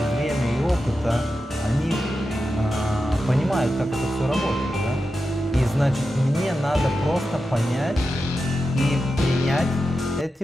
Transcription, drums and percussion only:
0.29 closed hi-hat medium
0.69 kick loud
0.69 closed hi-hat medium
1.10 closed hi-hat medium
1.51 closed hi-hat medium
1.91 snare loud
1.91 closed hi-hat medium
2.31 closed hi-hat medium
2.71 closed hi-hat medium
3.12 kick loud
3.12 closed hi-hat medium
3.52 closed hi-hat medium
3.93 closed hi-hat medium
4.34 snare loud
4.34 closed hi-hat medium
4.74 closed hi-hat soft
5.14 closed hi-hat medium
5.54 kick loud
5.54 closed hi-hat medium
5.95 closed hi-hat medium
6.35 closed hi-hat soft
6.75 kick medium
6.75 snare loud
6.75 closed hi-hat medium
7.16 closed hi-hat medium
7.56 closed hi-hat medium
7.96 kick loud
7.96 closed hi-hat medium
8.37 closed hi-hat medium
8.78 closed hi-hat medium
9.17 kick medium
9.17 snare loud
9.17 closed hi-hat medium
9.58 closed hi-hat medium
9.98 closed hi-hat medium

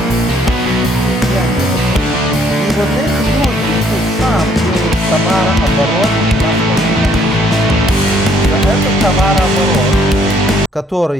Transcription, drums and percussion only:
0.10 open hi-hat medium
0.47 kick loud
0.47 open hi-hat medium
0.84 open hi-hat medium
1.22 snare loud
1.22 open hi-hat medium
1.59 open hi-hat medium
1.96 kick loud
1.96 crash loud
2.33 open hi-hat medium
2.70 snare loud
2.70 open hi-hat medium
3.08 open hi-hat medium
3.44 kick loud
3.44 open hi-hat medium
3.81 open hi-hat medium
4.19 snare medium
4.38 snare medium
4.56 snare medium
4.75 snare medium
4.93 kick loud
4.93 crash loud
4.93 crash medium
5.30 snare loud
5.30 crash medium
5.57 kick medium
5.67 kick medium
5.67 crash medium
6.03 snare loud
6.03 crash medium
6.31 kick medium
6.40 kick loud
6.40 crash medium
6.77 snare loud
6.77 crash medium
7.05 kick medium
7.14 kick medium
7.14 crash medium
7.51 snare medium
7.70 floor tom medium
7.88 kick loud
7.88 crash loud
7.88 crash medium
8.08 crash medium
8.26 snare loud
8.26 crash medium
8.44 kick medium
8.44 crash medium
8.63 kick loud
8.63 crash medium
8.82 crash medium
9.01 snare loud
9.01 crash loud
9.19 kick medium
9.19 crash medium
9.38 kick loud
9.38 crash loud
9.56 crash medium
9.74 snare loud
9.74 crash loud
9.93 kick medium
9.93 crash medium
10.11 kick loud
10.11 crash medium
10.30 crash medium
10.49 snare loud
10.49 crash medium

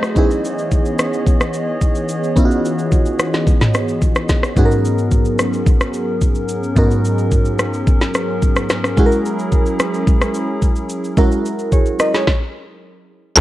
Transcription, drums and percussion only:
0.03 cross-stick medium
0.03 shaker soft
0.16 kick loud
0.16 shaker medium
0.31 shaker medium
0.45 shaker medium
0.58 shaker medium
0.71 kick medium
0.71 shaker medium
0.85 shaker medium
0.99 cross-stick loud
0.99 shaker loud
1.14 shaker medium
1.27 kick loud
1.27 shaker medium
1.41 cross-stick medium
1.41 shaker medium
1.54 shaker medium
1.81 kick medium
1.81 shaker medium
1.95 shaker medium
2.09 shaker loud
2.24 shaker soft
2.37 kick loud
2.37 shaker medium
2.51 shaker medium
2.65 shaker medium
2.79 shaker medium
2.92 kick medium
2.92 shaker medium
3.05 shaker medium
3.19 cross-stick medium
3.19 shaker loud
3.34 snare medium
3.34 shaker medium
3.47 kick loud
3.47 shaker medium
3.61 snare medium
3.61 mid tom medium
3.61 shaker medium
3.74 cross-stick medium
3.74 shaker medium
3.88 shaker medium
4.01 kick medium
4.01 shaker medium
4.15 cross-stick medium
4.15 shaker medium
4.29 kick medium
4.29 snare medium
4.29 shaker loud
4.43 cross-stick medium
4.43 shaker soft
4.57 kick loud
4.57 shaker medium
4.71 shaker medium
4.85 shaker medium
4.99 shaker medium
5.11 kick medium
5.11 shaker medium
5.25 shaker medium
5.39 cross-stick medium
5.39 shaker loud
5.54 shaker medium
5.67 kick loud
5.67 shaker medium
5.81 cross-stick medium
5.81 shaker medium
5.94 shaker medium
6.21 kick medium
6.21 shaker medium
6.35 shaker medium
6.49 shaker loud
6.64 shaker soft
6.77 kick loud
6.77 shaker medium
6.91 shaker medium
7.05 shaker medium
7.19 shaker medium
7.32 kick medium
7.32 shaker medium
7.45 shaker medium
7.59 cross-stick medium
7.59 shaker loud
7.74 shaker medium
7.87 kick loud
7.87 shaker medium
8.01 snare medium
8.01 shaker medium
8.14 cross-stick medium
8.14 shaker medium
8.42 kick medium
8.42 shaker medium
8.56 cross-stick medium
8.56 shaker medium
8.69 cross-stick loud
8.69 snare medium
8.69 shaker loud
8.84 cross-stick medium
8.84 shaker soft
8.97 kick loud
8.97 shaker medium
9.11 shaker medium
9.25 shaker medium
9.39 shaker medium
9.52 kick loud
9.52 shaker medium
9.66 shaker medium
9.80 cross-stick loud
9.80 shaker loud
9.94 shaker medium
10.07 kick loud
10.07 shaker medium
10.21 cross-stick medium
10.21 shaker medium
10.34 shaker medium
10.62 kick medium
10.62 shaker medium
10.76 shaker medium
10.89 shaker loud
11.04 shaker medium
11.17 kick loud
11.17 shaker medium
11.32 shaker medium
11.46 shaker medium
11.59 shaker medium
11.72 kick loud
11.72 shaker medium
11.86 shaker medium
12.00 cross-stick medium
12.00 shaker loud
12.14 snare medium
12.14 shaker medium
12.27 kick loud
12.27 snare medium
13.37 kick loud
13.37 shaker medium

